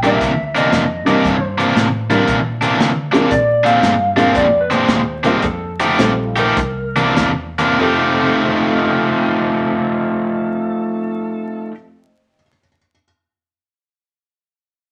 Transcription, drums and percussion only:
0.03 closed hi-hat
0.21 kick, closed hi-hat
0.56 closed hi-hat
0.72 snare, closed hi-hat
1.07 closed hi-hat
1.25 kick, closed hi-hat
1.59 closed hi-hat
1.76 snare, closed hi-hat
2.10 closed hi-hat
2.28 kick, closed hi-hat
2.62 closed hi-hat
2.80 snare, closed hi-hat
3.14 closed hi-hat
3.31 kick, closed hi-hat
3.66 closed hi-hat
3.83 snare, closed hi-hat
4.18 closed hi-hat
4.35 kick, closed hi-hat
4.71 closed hi-hat
4.88 snare, closed hi-hat
5.24 snare, closed hi-hat
5.42 kick, closed hi-hat
5.79 snare, closed hi-hat
5.99 snare, closed hi-hat
6.36 closed hi-hat
6.57 kick, closed hi-hat
6.96 closed hi-hat
7.16 kick, snare, closed hi-hat
7.58 closed hi-hat

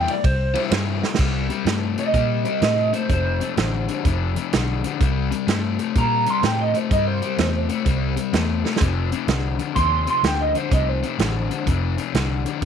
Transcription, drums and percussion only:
0.08 ride
0.24 kick, ride
0.55 ride
0.71 snare, ride
1.03 snare
1.14 snare
1.19 kick, crash
1.50 closed hi-hat
1.66 snare, closed hi-hat
1.98 closed hi-hat
2.14 kick, closed hi-hat
2.45 closed hi-hat
2.62 snare, closed hi-hat
2.93 closed hi-hat
3.10 kick, closed hi-hat
3.41 closed hi-hat
3.57 snare, closed hi-hat
3.88 closed hi-hat
4.05 kick, closed hi-hat
4.36 closed hi-hat
4.53 snare, closed hi-hat
4.84 closed hi-hat
5.01 kick, closed hi-hat
5.32 closed hi-hat
5.48 snare, closed hi-hat
5.79 closed hi-hat
5.95 kick, closed hi-hat
6.26 closed hi-hat
6.43 snare, closed hi-hat
6.75 closed hi-hat
6.91 kick, closed hi-hat
7.22 closed hi-hat
7.38 snare, closed hi-hat
7.69 closed hi-hat
7.86 kick, closed hi-hat
8.17 closed hi-hat
8.33 snare, closed hi-hat
8.65 snare
8.76 snare
8.81 kick, closed hi-hat
9.12 closed hi-hat
9.28 snare, closed hi-hat
9.59 closed hi-hat
9.76 kick, closed hi-hat
10.07 closed hi-hat
10.24 snare, closed hi-hat
10.55 closed hi-hat
10.71 kick, closed hi-hat
11.03 closed hi-hat
11.19 snare, closed hi-hat
11.51 closed hi-hat
11.67 kick, closed hi-hat
11.98 closed hi-hat
12.15 snare, closed hi-hat
12.46 closed hi-hat
12.62 closed hi-hat

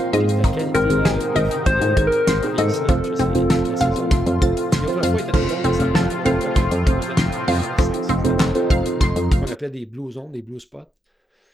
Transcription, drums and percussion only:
0.13 closed hi-hat
0.29 closed hi-hat
0.44 kick, closed hi-hat
0.59 closed hi-hat
0.75 closed hi-hat
0.90 closed hi-hat
1.05 snare, closed hi-hat
1.21 closed hi-hat
1.36 closed hi-hat
1.51 closed hi-hat
1.66 kick, closed hi-hat
1.82 closed hi-hat
1.97 kick, closed hi-hat
2.12 closed hi-hat
2.27 snare, closed hi-hat
2.43 closed hi-hat
2.58 closed hi-hat
2.74 closed hi-hat
2.89 kick, closed hi-hat
3.04 closed hi-hat
3.19 closed hi-hat
3.35 closed hi-hat
3.50 snare, closed hi-hat
3.65 closed hi-hat
3.81 closed hi-hat
3.96 closed hi-hat
4.11 kick, closed hi-hat
4.26 closed hi-hat
4.42 kick, closed hi-hat
4.57 closed hi-hat
4.72 snare, closed hi-hat
4.88 closed hi-hat
5.03 closed hi-hat
5.18 closed hi-hat
5.34 kick, crash
5.49 closed hi-hat
5.64 closed hi-hat
5.80 closed hi-hat
5.95 snare
6.10 closed hi-hat
6.26 closed hi-hat
6.41 closed hi-hat
6.56 kick, closed hi-hat
6.71 closed hi-hat
6.87 kick, closed hi-hat
7.02 closed hi-hat
7.17 snare
7.32 closed hi-hat
7.48 open hi-hat
7.63 closed hi-hat
7.78 kick, closed hi-hat
7.94 closed hi-hat
8.09 closed hi-hat
8.25 closed hi-hat
8.40 snare, clap
8.55 closed hi-hat
8.70 kick, closed hi-hat
8.86 closed hi-hat
9.01 kick, closed hi-hat
9.16 closed hi-hat
9.32 kick, closed hi-hat
9.47 closed hi-hat

